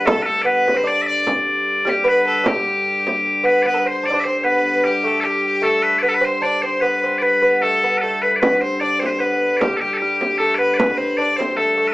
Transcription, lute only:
\new Staff \with { instrumentName = "Lute" } { \time 3/4 \key g \major \tempo 4 = 151 a8 a8 b8. c'16 d'4 | r4. g8 b4 | g2 r8 b8 | b8 c'8 d'32 d'32 d'16 c'8 b4 |
g8 a8 g4 a4 | b8 c'8 d'8 c'8 b8 c'8 | b8 b8 a8 b8 a4 | b8 c'8 d'8 c'8 b4 |
g8 g8 g4 a8 b8 | b8 c'8 d'8 c'8 a8 a8 | }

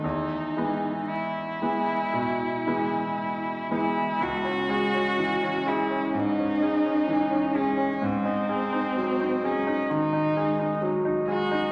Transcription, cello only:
\new Staff \with { instrumentName = "Cello" } { \time 4/4 \key e \major \tempo 4 = 63 dis'4 e'2~ e'8 e'8 | \key cis \minor fis'4. e'8 dis'4. cis'8 | bis4. cis'8 dis'4 r8 fis'8 | }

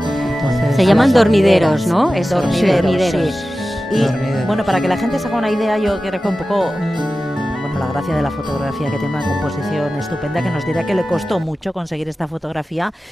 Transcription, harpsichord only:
<<
  \new Staff \with { instrumentName = "Harpsichord" } { \time 3/4 \key d \major \tempo 4 = 79 <a d' fis'>2. | \key a \major <a cis' e'>2 <gis d' e'>4 | <a cis' e'>2. | <a fis' a'>2 <a g' a'>4 |
<d' fis' a'>2. | }
  \new Staff \with { instrumentName = "Harpsichord" } { \clef bass \time 3/4 \key d \major d8 b,8 g,8 fis,8 a,8 cis8 | \key a \major a,8 fis,8 e,8 gis,8 b,8 gis,8 | cis8 e8 gis8 a8 fis8 e8 | d8 a,8 fis,8 d,8 e,8 a,8 |
fis,8 gis,8 a,8 b,8 a,8 gis,8 | }
>>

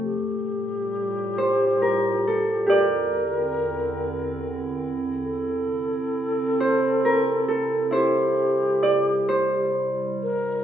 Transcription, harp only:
\new Staff \with { instrumentName = "Harp" } { \time 6/8 \key c \mixolydian \tempo 4. = 45 << { r4. c''8 bes'8 a'8 | d''2 r4 | r4. c''8 bes'8 a'8 | c''4 d''8 c''4 r8 | } \\ { r2. | g'2 r4 | r2. | e'4. r4. | } >> }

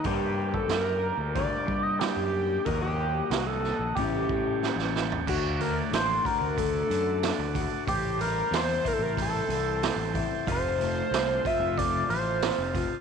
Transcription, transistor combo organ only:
\new Staff \with { instrumentName = "Transistor combo organ" } { \time 4/4 \key g \minor \tempo 4 = 92 << { d''1 | ees''2 <cis'' a''>2 | \key d \minor <d'' a''>1 | <c'' a''>1~ |
<c'' a''>1 | } \\ { g''1 | ges''2 g''2 | fis''1 | g''1 |
f'1 | } >> }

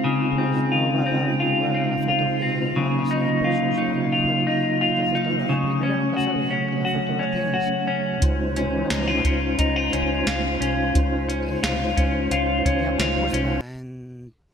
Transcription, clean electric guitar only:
\new Staff \with { instrumentName = "Clean electric guitar" } { \time 4/4 \key des \major \tempo 4 = 88 <des c' f'>8 c'8 f'8 c'8 f'8 c'8 f'8 c'8 | des8 ees'8 f'8 ees'8 f'8 ees'8 f'8 ees'8 | des8 des'8 ges'8 des'8 ges'8 des'8 ges'8 des'8 | r8 des'8 ees'16 f'16 des'8 ees'16 f'16 des'8 f'8 des'8~ |
des'8 des'8 f'8 des'8 f'8 des'8 f'8 des'8 | }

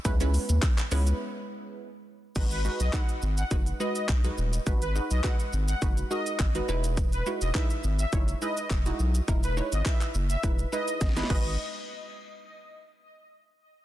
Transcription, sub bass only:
\new Staff \with { instrumentName = "Sub bass" } { \clef bass \time 4/4 \key gis \minor \tempo 4 = 104 cis,8. dis,16 r8 cis,8 r2 | gis,,8. b,,16 r8 gis,,8 fis,,8 r8 b,,8 dis,,8 | gis,,8. b,,16 r8 gis,,8 fis,,8 r8 gis,,8 e,,8~ | e,,8. e,,16 r8 gis,,8 fis,,8 r8 e,,8 b,,8 |
e,,8. gis,,16 r8 fis,,8 e,,8 r8 gis,,8 gis,,8 | r1 | }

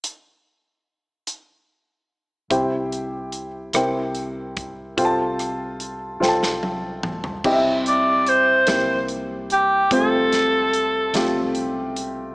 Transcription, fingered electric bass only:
\new Staff \with { instrumentName = "Fingered electric bass" } { \clef bass \time 6/8 \key c \major \tempo 4. = 49 r2. | c,4. c,4. | c,4. c,4. | c,4. c,4. |
c,4. c,4. | }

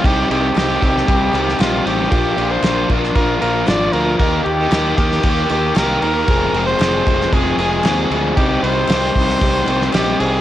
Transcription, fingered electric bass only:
\new Staff \with { instrumentName = "Fingered electric bass" } { \clef bass \time 4/4 \key c \minor \tempo 4 = 115 c,8 c,8 c,8 c,8 c,8 c,8 bes,,8 a,,8 | bes,,8 bes,,8 bes,,8 bes,,8 bes,,8 bes,,8 aes,,8 d,8 | ees,8 ees,8 ees,8 ees,8 ees,8 ees,8 c,8 ees,8 | f,,8 f,,8 f,,8 f,,8 f,,8 f,,8 ees,8 d,8 |
c,8 c,8 c,8 c,8 c,8 c,8 bes,,8 c,8 | }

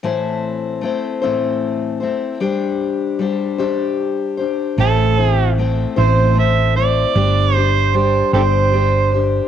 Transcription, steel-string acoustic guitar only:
\new Staff \with { instrumentName = "Steel-string acoustic guitar" } { \time 6/8 \key a \minor \tempo 4. = 51 <a, e a c' e' c''>4 <a c' e' c''>8 <a, e a c' e' c''>4 <a c' e' c''>8 | <g d' g' c''>4 <g d' g' c''>8 <g d' g' c''>4 <d' g' c''>8 | <a, e a c' e' c''>8 <a c' e' c''>8 <a c' e' c''>8 <a, e a c' e' c''>8 <a c' e' c''>8 <a c' e' c''>8 | <g d' g' c''>8 <d' g' c''>8 <g d' g' c''>8 <g d' g' c''>8 <g d' g' c''>8 <d' g' c''>8 | }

